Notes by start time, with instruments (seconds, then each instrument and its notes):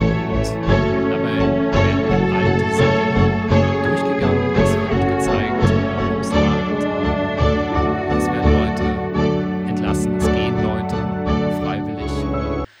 Already playing: tuba A1, ambient pad E3 C#4 A4 C#5, cello section A3, felt piano A4, viola section C#5
0.00 french horn section F#3, violin section A4 C#5
0.32 tuba A1, double bass section A1, french horn section E3, viola section C#5, violin section C#5 E5
0.67 tuba F#1, double bass section F#1, ambient pad F#3 C#4 C#5 A5, french horn section A3, cello section C#4, felt piano F#4 G#6, viola section A4 C#5, violin section A4 C#5
1.38 tuba F#1, double bass section F#1, french horn section A3, viola section A4 C#5, violin section F#5 A5
1.73 tuba F#1, double bass section F#1, viola section A4 C#5, violin section A4 C#5
2.09 tuba F#1, double bass section F#1, french horn section F#3, cello section A4, viola section A4 C#5, violin section C#5 F#5
2.45 double bass section F#1, tuba F#1, french horn section A3, viola section A4 C#5, violin section F#5 A5
2.80 tuba F#1, double bass section F#1, viola section A4 C#5, violin section A4 C#5
3.15 tuba F#1, double bass section F#1, viola section A4 C#5, violin section C#5 F#5
3.50 tuba F#1, double bass section F#1, ambient pad F#3 A3 C#4 C#5, viola section A3 C#5, french horn section C#4, cello section G#4, violin section A4 C#5
3.85 felt piano G#6
4.21 tuba F#1, double bass section F#1, viola section A3 C#5, french horn section B3, violin section F#5 A5
4.56 tuba F#1, double bass section F#1, viola section A3 C#5, french horn section A3, violin section A4 C#5
4.90 double bass section F#1, tuba F#1, french horn section C#4, cello section F#4, viola section A4 C#5, violin section C#5 F#5
5.27 tuba F#1, double bass section F#1, french horn section B3, viola section A4 C#5, violin section F#5 A5
5.62 double bass section F#1, tuba F#1, french horn section A3, cello section C#4, violin section A4 C#5, viola section A4 C#5
5.98 tuba F#1, double bass section F#1, viola section A4 C#5, violin section C#5 F#5, felt piano C#6
6.33 tuba D2, double bass section D2, french horn section F#3, ambient pad F#3 D4 F#5 A5, cello section D4, violin section A4 D5, viola section A4 D5
6.70 french horn section G#3
7.03 tuba D2, double bass section D2, french horn section A3, viola section A4 D5, violin section F#5 A5
7.39 double bass section D2, tuba D2, french horn section F#3, violin section A4 D5, viola section A4 D5
7.74 tuba D2, double bass section D2, french horn section A3, cello section F#4, viola section A4 D5, violin section D5 F#5, felt piano D5 D6
8.10 tuba D2, double bass section D2, french horn section B3, viola section A4 D5, violin section F#5 A5
8.45 tuba D2, double bass section D2, french horn section A3, violin section A4 D5, viola section A4 D5
8.80 tuba D2, double bass section D2, french horn section A3, viola section A4 D5, violin section D5 F#5
9.15 tuba D2, double bass section D2, french horn section F#3, ambient pad F#3 D4 A4 F#5, cello section A3, viola section A4 D5, violin section A4 D5
9.85 tuba D2, double bass section D2, viola section A4 D5, violin section F#5 A5
10.21 tuba D2, double bass section D2, viola section A4 D5, violin section A4 D5
10.56 tuba D2, double bass section D2, viola section A4 D5, violin section D5 F#5
10.91 tuba D2, double bass section D2, viola section A4 D5, violin section F#5 A5
11.26 tuba D2, double bass section D2, viola section A4 D5, violin section A4 D5
11.61 tuba D2, double bass section D2, viola section A4 D5, violin section D5 F#5
11.97 double bass section C#2, cello section C#2, trombone section E3 C#4, ambient pad G#3 C#4 C#5 E5, viola section E4 G#4, violin section C#5 C#6
12.32 viola section E4 G#4, violin section C#5 C#6, felt piano E6